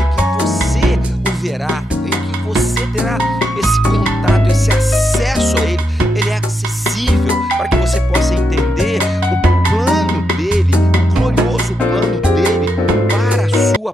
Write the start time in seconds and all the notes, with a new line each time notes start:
Already playing: C#2 B4 E5 G#5 B5
0.18 F#2 C#5 G#5 A#5 C#6, high bongo, high timbale, maracas
0.39 E3 G#3 A#3 D#4, high bongo, maracas
0.61 C2, high timbale, claves, maracas
0.82 B1, high bongo, low bongo, high timbale, low timbale, maracas
1.04 high bongo, maracas
1.26 high bongo, high timbale, claves, maracas
1.47 high bongo, maracas
1.69 high bongo, high timbale, low timbale, maracas
1.90 F#2 D#3 A#3 C#4, high bongo, maracas
2.12 high bongo, high timbale, claves, maracas
2.34 high timbale, maracas
2.55 A#1, high bongo, low bongo, high timbale, low timbale, maracas
2.76 high bongo, high timbale, claves, maracas
2.98 C#3 G#3 C4, high bongo, maracas
3.20 A#5, high bongo, high timbale, maracas
3.41 C#6, high bongo, high timbale, low timbale, claves, maracas
3.63 A1 D#6, high bongo, high timbale, maracas
3.84 D#3 G3 C#4 C#6, high bongo, maracas
4.06 A1 A5, high timbale, claves, maracas
4.24 G#1 D#5, high bongo, low bongo, high timbale, low timbale, maracas
4.29 E5
4.49 C#5, high bongo, maracas
4.70 C5, high bongo, high timbale, claves, maracas
4.92 D#5, high bongo, maracas
5.14 D5, high bongo, high timbale, low timbale, maracas
5.35 D#2 G3 A#3 C4 D#5, high bongo, maracas
5.57 high bongo, high timbale, claves, maracas
5.79 high timbale, maracas
6.00 A1, high bongo, low bongo, high timbale, low timbale, maracas
6.22 high bongo, high timbale, claves, maracas
6.43 high bongo, maracas
6.64 high bongo, high timbale, maracas
6.86 high bongo, high timbale, low timbale, claves, maracas
7.07 E2 G3 B3 C#4, high bongo, high timbale, maracas
7.29 B5, high bongo, maracas
7.50 G5, high timbale, claves, maracas
7.72 B1 E5, high bongo, low bongo, high timbale, low timbale, maracas
7.93 C#5, high bongo, maracas
8.14 D#3 A#3 C#4 D#5, high bongo, high timbale, claves, maracas
8.36 F#4, high bongo, maracas
8.57 A#4, high bongo, high timbale, low timbale, maracas
8.79 F#2 C#5, high bongo, maracas
8.97 D5, high timbale, claves, maracas
9.01 D#5, high bongo
9.22 F#5, high timbale, maracas
9.44 F2 B5, high bongo, low bongo, high timbale, low timbale, maracas
9.65 A5, high bongo, high timbale, claves, maracas
9.87 G3 G#3 D#4 A#5, high bongo, maracas
10.09 high bongo, high timbale, maracas
10.29 high bongo, high timbale, low timbale, claves, maracas
10.51 F2, high bongo, high timbale, maracas
10.73 G3 A3 D#4, high bongo, maracas
10.94 high bongo, high timbale, claves, maracas
11.15 A#1, high timbale, maracas
11.37 low bongo, low timbale, maracas
11.58 high bongo, high timbale, claves, maracas
11.80 C4 D4 F4 A4, high bongo, maracas
12.02 A#4, high bongo, high timbale, low timbale, maracas
12.23 F2 C4 D4 F4 G4 G#4, high bongo, maracas
12.45 A4, high bongo, high timbale, claves, maracas
12.67 A#4, high timbale, maracas
12.77 C4 D4 F4 A4
12.88 G#2 C4 D4 F4 A4 C5, high bongo, low bongo, high timbale, low timbale, maracas
13.10 A#4, high bongo, high timbale, claves, maracas
13.31 B4, high bongo, maracas
13.52 B3 D#4 F#4 A#4 C#5, high bongo, high timbale, maracas